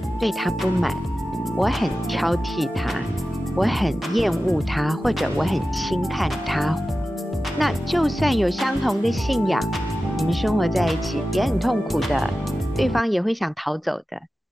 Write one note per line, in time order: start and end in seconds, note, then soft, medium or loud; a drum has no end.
0.00 0.16 A#1 medium
0.00 0.12 A3 medium
0.00 0.87 E5 medium
0.00 0.62 A5 loud
0.00 kick loud
0.00 shaker soft
0.17 4.60 A3 medium
0.17 0.31 E4 medium
0.17 shaker soft
0.31 0.47 A4 medium
0.31 shaker medium
0.47 0.85 A#1 medium
0.47 0.59 C#4 medium
0.47 shaker soft
0.60 0.75 E4 medium
0.60 0.66 D6 loud
0.60 clap medium
0.60 shaker soft
0.65 1.19 A#5 loud
0.76 0.88 G4 medium
0.76 mid tom medium
0.76 shaker soft
0.89 1.28 F1 medium
0.89 1.04 A#3 medium
0.89 shaker medium
1.01 1.16 C#4 medium
1.01 6.20 D6 medium
1.05 kick loud
1.05 shaker soft
1.17 1.26 G3 medium
1.17 1.77 A5 loud
1.17 shaker soft
1.33 1.70 A#1 loud
1.33 1.44 A#3 medium
1.33 shaker soft
1.45 1.60 E4 medium
1.45 shaker medium
1.61 1.73 A3 medium
1.61 kick loud
1.61 mid tom medium
1.61 shaker soft
1.74 1.90 E4 loud
1.74 2.07 G5 medium
1.74 clap medium
1.74 shaker soft
1.90 2.28 A#1 loud
1.90 2.02 G4 medium
1.90 shaker soft
2.03 2.17 E4 medium
2.03 2.33 F5 medium
2.03 shaker medium
2.18 2.31 E3 medium
2.18 shaker soft
2.31 2.44 A#1 medium
2.31 2.40 A3 medium
2.31 2.63 A5 loud
2.31 kick loud
2.31 shaker soft
2.47 2.59 E4 medium
2.47 shaker soft
2.60 2.75 A4 medium
2.60 3.18 F5 medium
2.60 shaker medium
2.76 3.13 A#1 medium
2.76 2.87 C#4 medium
2.76 kick loud
2.76 shaker soft
2.88 3.04 E4 loud
2.88 clap medium
2.88 shaker soft
3.05 3.17 G4 medium
3.05 mid tom medium
3.05 shaker soft
3.17 3.57 F1 medium
3.17 3.32 A#3 medium
3.17 shaker medium
3.33 3.45 C#4 medium
3.33 shaker soft
3.46 3.55 G3 medium
3.46 shaker soft
3.62 3.99 A#1 loud
3.62 3.73 A#3 medium
3.62 mid tom medium
3.62 shaker soft
3.75 3.89 E4 medium
3.75 kick loud
3.75 shaker medium
3.91 4.02 A3 medium
3.91 shaker soft
4.03 4.19 E4 loud
4.03 clap medium
4.03 shaker soft
4.19 4.56 A#1 loud
4.19 4.31 G4 medium
4.19 shaker soft
4.32 4.46 E4 medium
4.32 shaker medium
4.47 4.60 E3 medium
4.47 mid tom medium
4.47 shaker soft
4.60 4.73 G1 medium
4.60 9.17 G3 medium
4.60 4.69 A3 medium
4.60 kick loud
4.60 shaker soft
4.76 4.88 E4 medium
4.76 13.01 G4 medium
4.76 shaker soft
4.89 5.04 A4 medium
4.89 shaker medium
5.05 5.42 G1 medium
5.05 5.16 C#4 medium
5.05 shaker soft
5.17 5.32 E4 medium
5.17 5.24 E5 medium
5.17 clap loud
5.17 shaker soft
5.23 5.48 D5 medium
5.33 5.45 G4 medium
5.33 mid tom medium
5.33 shaker soft
5.46 5.85 F1 medium
5.46 5.61 A#3 medium
5.46 5.58 G#5 loud
5.46 shaker medium
5.58 6.05 A5 loud
5.62 5.73 C#4 medium
5.62 kick medium
5.62 shaker soft
5.74 5.83 G3 medium
5.74 shaker soft
5.90 6.27 G1 loud
5.90 6.02 A#3 medium
5.90 shaker soft
6.03 6.17 E4 loud
6.03 6.33 G5 loud
6.03 shaker medium
6.19 6.30 A3 medium
6.19 kick medium
6.19 mid tom medium
6.19 shaker soft
6.31 6.47 E4 loud
6.31 6.90 F5 loud
6.31 clap medium
6.31 shaker soft
6.47 6.85 G1 loud
6.47 6.60 G4 medium
6.47 shaker soft
6.60 6.74 E4 medium
6.60 shaker medium
6.76 6.88 E3 medium
6.76 shaker soft
6.88 7.02 G1 medium
6.88 6.98 A3 medium
6.88 8.03 D5 medium
6.88 kick loud
6.88 shaker soft
7.04 7.16 E4 loud
7.04 shaker soft
7.17 7.32 A4 medium
7.17 shaker medium
7.33 7.70 G1 medium
7.33 7.45 C#4 medium
7.33 kick loud
7.33 shaker soft
7.46 7.61 E4 loud
7.46 clap loud
7.46 shaker soft
7.61 7.74 G4 medium
7.61 mid tom medium
7.61 shaker soft
7.74 8.13 F1 loud
7.74 7.89 A#3 medium
7.74 shaker medium
7.90 8.01 C#4 medium
7.90 shaker soft
8.03 8.12 G3 medium
8.03 shaker soft
8.18 8.29 G1 medium
8.18 8.30 A#3 medium
8.18 mid tom medium
8.18 shaker soft
8.31 8.45 E4 medium
8.31 kick loud
8.31 shaker medium
8.47 8.59 A3 medium
8.47 shaker soft
8.59 8.75 E4 medium
8.59 clap medium
8.59 shaker soft
8.76 8.86 G1 medium
8.76 8.88 G4 medium
8.76 shaker soft
8.88 9.03 E4 medium
8.88 shaker medium
9.04 9.17 E3 loud
9.04 mid tom medium
9.04 shaker soft
9.15 9.30 A1 medium
9.15 10.00 D3 medium
9.15 9.99 E3 loud
9.15 13.01 A3 medium
9.15 9.26 A3 medium
9.15 10.00 A3 medium
9.15 9.22 A#5 loud
9.15 kick loud
9.15 shaker medium
9.19 10.01 G4 loud
9.19 9.99 A5 loud
9.31 13.01 E4 medium
9.31 9.45 E4 loud
9.31 closed hi-hat soft
9.31 shaker soft
9.46 9.61 A4 loud
9.62 9.99 A1 medium
9.62 9.73 C#4 medium
9.62 closed hi-hat medium
9.62 shaker medium
9.70 13.01 D6 medium
9.74 9.89 E4 loud
9.74 kick loud
9.74 clap loud
9.74 shaker soft
9.90 10.02 G4 medium
9.90 closed hi-hat soft
9.90 mid tom medium
9.90 shaker soft
10.02 10.42 G1 medium
10.02 10.26 E3 medium
10.02 10.18 A3 medium
10.02 10.27 A3 medium
10.02 10.27 D4 medium
10.02 10.27 G4 medium
10.02 10.61 G5 loud
10.19 10.31 C#4 loud
10.19 closed hi-hat medium
10.19 shaker medium
10.32 10.41 G3 medium
10.32 kick loud
10.32 shaker medium
10.47 10.85 A1 loud
10.47 10.59 A3 medium
10.47 closed hi-hat soft
10.47 shaker soft
10.60 10.75 E4 loud
10.60 11.16 E5 loud
10.76 10.88 A3 medium
10.76 closed hi-hat medium
10.76 mid tom medium
10.76 shaker medium
10.88 11.04 E4 loud
10.88 kick loud
10.88 clap loud
10.88 shaker medium
11.04 11.42 A1 loud
11.04 11.17 G4 medium
11.04 closed hi-hat soft
11.04 shaker soft
11.17 11.32 E4 medium
11.17 11.23 D5 medium
11.32 11.45 E3 loud
11.32 closed hi-hat medium
11.32 shaker medium
11.44 11.59 A1 medium
11.44 12.29 D3 medium
11.44 12.28 E3 medium
11.44 11.55 A3 medium
11.44 12.29 A3 medium
11.44 12.30 G4 medium
11.44 12.56 D5 medium
11.44 kick loud
11.44 shaker medium
11.61 11.74 E4 loud
11.61 closed hi-hat soft
11.61 shaker soft
11.74 11.89 A4 medium
11.90 12.27 A1 medium
11.90 12.01 C#4 medium
11.90 closed hi-hat medium
11.90 shaker medium
12.03 12.18 E4 loud
12.03 kick loud
12.03 clap medium
12.03 shaker medium
12.19 12.31 G4 medium
12.19 closed hi-hat soft
12.19 mid tom medium
12.19 shaker soft
12.30 12.71 G1 loud
12.30 13.01 D3 medium
12.30 13.01 E3 medium
12.30 12.46 A3 medium
12.30 13.01 A3 medium
12.34 13.01 G4 loud
12.47 12.59 C#4 loud
12.47 closed hi-hat medium
12.47 shaker medium
12.60 12.69 G3 medium
12.60 kick loud
12.60 shaker medium
12.75 13.01 A1 loud
12.75 12.87 A3 medium
12.75 closed hi-hat soft
12.75 mid tom medium
12.75 shaker soft
12.88 13.01 E4 loud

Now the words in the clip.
对他不满，我很挑剔他，我很厌恶他，或者我很轻看他，那就算有相同的信仰，你们生活在一起也很痛苦的，对方也会想逃走的。